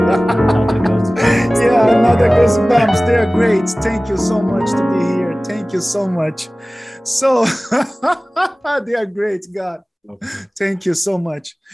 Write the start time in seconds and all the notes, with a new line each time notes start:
Already playing: F#3 A3 D#4 F4 F#4 A4 A#4
0.37 C2 C4 D#4 A4
0.80 F#3 A3 D#4 F4
1.17 A4
1.23 A#1 A#2 C#4 F4 A#4
1.51 F4 G#4 C#5
1.65 G#3 A#3 C4 C#4
1.87 F5
1.92 G#4 C#5
2.07 F1 F2
2.31 D#5
2.35 G#4 C5
2.48 G#3 A#3 C4 C#4
2.73 F5
2.88 F2 F#5
2.93 A4 D#5
3.34 F#3 A3 D#4 F4
3.77 C2
4.18 F#3 A3 D#4 F4
4.48 A#2
4.56 G#3
4.61 A#5
4.65 C4
4.73 C#4